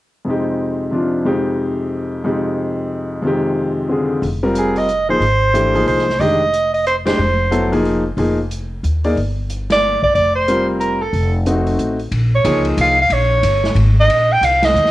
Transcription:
0.25 1.24 F2 soft
0.25 0.89 C3 soft
0.25 1.24 G#3 soft
0.29 1.25 D#4 soft
0.29 1.25 G4 soft
0.91 1.24 C3 soft
0.91 1.26 F3 soft
0.91 1.26 D4 soft
0.91 1.27 F4 soft
1.25 2.23 F2 soft
1.25 2.23 C3 soft
1.25 2.23 G#3 soft
1.25 2.24 D#4 soft
1.25 2.24 G4 medium
2.24 3.21 F2 soft
2.24 3.22 C3 soft
2.24 3.23 G#3 soft
2.24 3.24 D#4 soft
2.24 3.24 G4 soft
3.22 4.22 F2 medium
3.22 4.23 C3 soft
3.22 4.23 G#3 soft
3.26 4.24 D#3 soft
3.26 4.24 G4 medium
3.89 4.22 D3 soft
3.89 4.23 C4 soft
3.89 4.23 F4 soft
3.89 4.24 G#4 soft
4.22 5.17 F1 medium
4.22 open hi-hat soft
4.43 4.86 G3 medium
4.43 4.86 C4 soft
4.43 4.86 F4 medium
4.43 4.86 A#4 medium
4.55 4.80 G#4 medium
4.55 closed hi-hat soft
4.76 5.09 D#5 medium
4.76 open hi-hat soft
4.89 closed hi-hat soft
5.09 5.20 F3 soft
5.09 5.20 A#3 soft
5.09 5.20 D#4 soft
5.09 5.21 G#4 medium
5.09 5.84 C5 loud
5.20 5.83 G#1 medium
5.20 open hi-hat soft
5.54 5.73 E3 medium
5.54 5.73 A3 soft
5.54 5.73 D4 soft
5.54 5.73 G4 medium
5.54 closed hi-hat medium
5.74 6.03 F3 medium
5.74 6.04 A#3 soft
5.74 6.04 D#4 soft
5.74 6.04 G#4 medium
5.74 open hi-hat soft
5.86 6.18 C2 medium
5.86 6.21 C5 medium
5.86 open hi-hat soft
5.98 snare soft
6.09 snare soft
6.20 7.15 F1 medium
6.20 6.39 D#3 medium
6.20 6.39 G#3 soft
6.20 6.39 D4 soft
6.20 6.39 G4 medium
6.20 6.73 D#5 loud
6.20 open hi-hat soft
6.54 closed hi-hat medium
6.74 6.85 D#5 medium
6.74 open hi-hat soft
6.86 6.96 C5 medium
6.86 closed hi-hat soft
7.05 7.17 G#3 medium
7.05 7.17 D4 medium
7.05 7.17 G4 medium
7.05 7.18 C5 medium
7.05 7.68 C5 medium
7.05 snare medium
7.05 ride medium
7.19 8.14 F1 medium
7.51 7.70 F#3 medium
7.51 7.70 B3 medium
7.51 7.70 E4 soft
7.51 7.70 A4 medium
7.51 closed hi-hat medium
7.72 8.01 F3 medium
7.72 8.01 A#3 medium
7.72 8.02 D#4 medium
7.72 8.01 G#4 medium
7.72 open hi-hat soft
7.85 open hi-hat soft
8.17 8.79 F1 medium
8.17 8.36 F3 medium
8.17 8.36 A#3 soft
8.17 8.36 D#4 medium
8.17 8.37 G#4 medium
8.17 open hi-hat soft
8.51 closed hi-hat medium
8.83 9.14 D#2 medium
8.83 closed hi-hat soft
9.04 9.16 A#3 medium
9.04 9.16 D#4 soft
9.04 9.16 G#4 medium
9.04 9.16 D5 medium
9.04 open hi-hat soft
9.16 9.98 G1 medium
9.16 open hi-hat soft
9.50 closed hi-hat medium
9.70 10.02 D5 loud
9.70 snare medium
9.70 ride medium
10.02 10.14 D5 medium
10.02 muted upright bass stroke soft
10.02 kick soft
10.15 11.10 F1 medium
10.15 10.34 D5 medium
10.15 open hi-hat soft
10.35 10.66 C5 medium
10.48 10.97 G3 soft
10.48 10.97 C4 soft
10.48 10.97 F4 soft
10.48 10.98 A#4 soft
10.48 closed hi-hat medium
10.80 11.03 A#4 medium
10.80 closed hi-hat soft
11.02 11.34 A4 medium
11.13 11.75 F1 medium
11.13 open hi-hat soft
11.46 11.96 A3 soft
11.46 11.96 C4 soft
11.46 11.96 D#4 soft
11.46 11.96 F#4 medium
11.46 closed hi-hat medium
11.67 open hi-hat soft
11.79 12.10 A1 medium
11.79 closed hi-hat soft
11.99 open hi-hat soft
12.11 12.44 A#1 medium
12.11 ride medium
12.35 12.64 C#5 medium
12.44 12.77 C#2 medium
12.44 12.94 F3 soft
12.44 12.94 A#3 soft
12.44 12.94 D#4 medium
12.44 12.94 G#4 medium
12.44 hi-hat pedal medium
12.44 ride medium
12.65 ride soft
12.77 13.09 C2 medium
12.77 12.98 F5 medium
12.77 hi-hat pedal medium
12.77 ride medium
13.02 13.15 F5 medium
13.10 13.42 A#1 medium
13.10 13.78 C#5 medium
13.10 ride medium
13.43 13.74 G1 medium
13.43 hi-hat pedal medium
13.43 ride medium
13.64 snare soft
13.75 14.08 G#1 medium
13.75 ride medium
14.00 14.34 D#5 loud
14.08 14.41 A#1 medium
14.08 ride medium
14.32 14.46 G5 loud
14.41 14.74 C2 medium
14.41 14.67 F5 loud
14.41 hi-hat pedal medium
14.41 ride medium
14.62 14.91 D#5 medium
14.62 snare medium
14.62 ride medium
14.74 14.91 D#2 medium
14.74 hi-hat pedal medium
14.86 snare soft

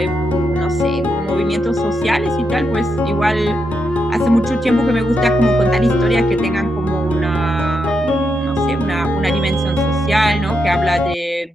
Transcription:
0.00 1.25 D#2 medium
0.00 0.77 D#4 medium
0.00 0.34 F#4 medium
0.07 0.21 F#4 medium
0.31 0.45 C#4 medium
0.31 1.07 F4 medium
0.56 0.70 F#4 medium
0.80 0.94 C#4 medium
1.04 1.27 D#4 medium
1.04 1.18 G#4 medium
1.04 1.32 A#4 medium
1.28 4.70 D#2 medium
1.28 1.56 C#4 medium
1.28 4.79 F4 medium
1.28 1.56 G#4 medium
1.54 1.78 C5 medium
1.77 1.91 G#4 medium
1.77 2.28 C#5 medium
2.01 2.15 D#4 medium
2.26 2.40 G#4 medium
2.26 2.52 C5 medium
2.50 2.64 C#4 medium
2.50 2.77 A#4 medium
2.74 2.88 G#4 medium
2.74 2.99 G#4 medium
2.98 3.26 C#4 medium
2.98 4.46 F4 loud
3.46 3.61 G#4 medium
3.71 3.85 D#4 medium
3.96 4.10 G#4 medium
4.20 4.34 C#4 medium
4.44 4.58 G#4 medium
4.44 4.69 C5 loud
4.68 6.40 C2 medium
4.68 4.96 A#3 medium
4.68 5.14 D#4 medium
4.68 5.19 A#4 loud
5.17 5.31 F#4 medium
5.17 5.92 F#4 medium
5.17 5.42 D#5 loud
5.41 5.55 C4 medium
5.41 5.68 D#5 loud
5.65 5.79 F#4 medium
5.65 5.93 C#5 loud
5.90 6.04 C4 medium
5.90 6.35 F4 loud
5.90 6.18 C5 loud
6.14 6.28 G#4 medium
6.14 6.39 A#4 loud
6.38 8.08 D#2 medium
6.38 6.66 A#3 medium
6.38 7.06 D#4 medium
6.38 7.54 F#4 medium
6.87 7.01 G#4 medium
7.04 7.11 F4 medium
7.10 7.79 D#4 medium
7.10 7.25 D#4 medium
7.35 7.49 G#4 medium
7.59 7.73 D#4 medium
7.84 7.98 G#4 medium
7.84 8.12 D#5 loud
8.01 8.08 C4 medium
8.07 11.14 D#2 medium
8.07 11.14 C#4 medium
8.07 8.36 C#4 medium
8.07 8.59 C#5 loud
8.07 9.28 G#7 medium
8.57 8.71 G#4 medium
8.57 9.08 G#4 medium
8.81 8.95 D#4 medium
9.05 9.19 G#4 medium
9.05 9.31 A#4 medium
9.28 9.43 C#4 medium
9.28 9.77 C5 loud
9.28 10.83 G#7 medium
9.53 9.67 G#4 medium
9.77 10.05 C#4 loud
9.77 10.23 C#5 loud
10.26 10.40 G#4 medium
10.50 10.64 D#4 medium
10.50 11.14 F5 loud
10.74 10.88 G#4 medium
10.98 11.12 C#4 medium

